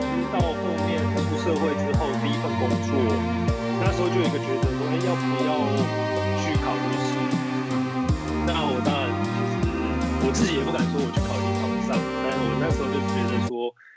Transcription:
Already playing: grand piano G3 D4 G4 A#4, cello C4, violin section D4, analog synth pad G4 A#4 D5 A#5
0.01 cello section D2, ride, tambourine
0.21 tambourine
0.39 cello section G2, grand piano D4 G4 A#4, kick, ride, tambourine
0.44 cello A#3
0.78 ride, tambourine
0.98 ride, tambourine
1.16 grand piano D4 G4 A#4, snare, ride, tambourine
1.56 ride, tambourine
1.60 cello G3
1.93 grand piano A#2, cello section A#2, violin section F4, analog synth pad F4 D6, kick, ride, tambourine
1.98 cello A3
2.14 ride, tambourine
2.33 cello A#3, ride, tambourine
2.52 cello section G2
2.70 grand piano F4 A#4 D5, snare, ride, tambourine
3.10 cello section F2, ride, tambourine
3.47 cello section A#2, grand piano F4 A#4 D5, violin section G4, kick, ride, tambourine
3.86 kick, ride, tambourine
4.05 ride
4.23 violin section F4, grand piano F4 A#4 D5, snare, ride, tambourine
4.62 cello section C3, grand piano C4, analog synth pad G4 C5 C6 D#6, violin section G4, kick, ride, tambourine
4.82 tambourine
5.01 cello C4, ride, tambourine
5.20 ride, tambourine
5.39 grand piano G4 C5 D#5, ride, tambourine
5.59 cello section A2
5.77 cello D#4, snare, ride, tambourine
6.16 cello section G2, grand piano G4 C5 G5, ride, tambourine
6.36 tambourine
6.55 cello section C3, cello D4, kick, ride, tambourine
6.93 grand piano G4 C5 G5, ride, tambourine
7.12 ride
7.31 snare, ride, tambourine
7.70 grand piano C4, cello C4, ride, tambourine
7.89 tambourine
8.03 cello C4
8.09 cello section D#2, grand piano D#3, cello A#3, violin section F4, analog synth pad F5 A#5 D#6, kick, ride, tambourine
8.28 ride, tambourine
8.47 ride, tambourine
8.66 cello section G2
8.85 cello G3, grand piano D#4 F4 G4, snare, ride, tambourine
9.24 cello section A#2, ride, tambourine
9.44 tambourine
9.62 cello section D#2, cello C4, grand piano D#4 F4 G4, kick, snare, ride, tambourine
10.01 snare, ride, tambourine
10.20 snare, ride, tambourine
10.40 cello A#3, grand piano D#4 F4 G4, snare, ride, tambourine
10.78 cello section F2, snare, ride, tambourine
10.98 snare, tambourine
11.16 cello section G2, grand piano G3, cello A#3, violin section G4, analog synth pad D5 D6, kick, crash, tambourine
11.35 ride, tambourine
11.55 ride, tambourine
11.74 cello section C2
11.92 cello C4, grand piano D4 G4 A#4, violin section G4, snare, ride, tambourine
12.32 cello section D2, ride, tambourine
12.70 cello section G2, cello A#3, grand piano D4 G4 A#4, kick, ride, tambourine
13.08 ride, tambourine
13.28 ride

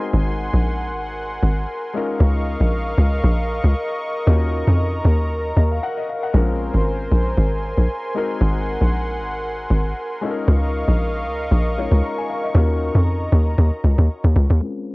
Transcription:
Already playing: grand piano G#3 C4 D#4 F#4 A#4, analog synth pad A#4 F#5 G#5 C6
0.13 log drum bass G#1
0.53 log drum bass A#1
0.91 log drum bass G#1
1.43 log drum bass G#1
1.94 grand piano G#3 C#4 D#4 F4 A#4, analog synth pad D#5 F5 C#6
2.20 log drum bass C#2
2.60 log drum bass A#1
2.98 log drum bass C#2
3.24 log drum bass A#1
3.64 log drum bass C#2
4.26 log drum bass D#2, grand piano C#4 D#4 F4 F#4 A#4, analog synth pad A#5
4.67 log drum bass F2
5.05 log drum bass D#2
5.57 log drum bass D#2, grand piano D#5
5.71 grand piano F5
5.83 grand piano F#5
5.97 grand piano D#5
6.09 grand piano F5
6.23 grand piano F#5
6.33 log drum bass A#1, grand piano G#3 C4 C#4 F4 A#4, analog synth pad C5 G#5 C6
6.74 log drum bass G#1
7.12 log drum bass A#1
7.38 log drum bass G#1
7.78 log drum bass A#1
8.14 grand piano G#3 C4 D#4 F#4 A#4, analog synth pad F#5
8.41 log drum bass G#1
8.81 log drum bass A#1
9.19 log drum bass G#1
9.70 log drum bass G#1
10.21 grand piano G#3 C#4 D#4 F4 A4, analog synth pad A#4 D#5 F5 C#6
10.31 grand piano A#4
10.48 log drum bass C#2
10.88 log drum bass A#1
11.26 log drum bass C#2
11.51 log drum bass A#1
11.77 grand piano G#3 C#4 D#4 F4 C#5
11.92 log drum bass C#2
12.04 grand piano A#5
12.18 grand piano G#5
12.30 grand piano F5
12.44 grand piano D#5
12.54 log drum bass D#2, grand piano C#4 D#4 F4 F#4 A#4, analog synth pad D#5 A#5
12.95 log drum bass F2
13.32 log drum bass D#2
13.58 log drum bass D#2
13.84 log drum bass C#2
13.98 log drum bass D#2
14.24 log drum bass D#2
14.36 log drum bass C#2
14.50 log drum bass D#2
14.61 grand piano G#3 C4 C#4 F4 A#4, analog synth pad A#4 C5 G#5 C6

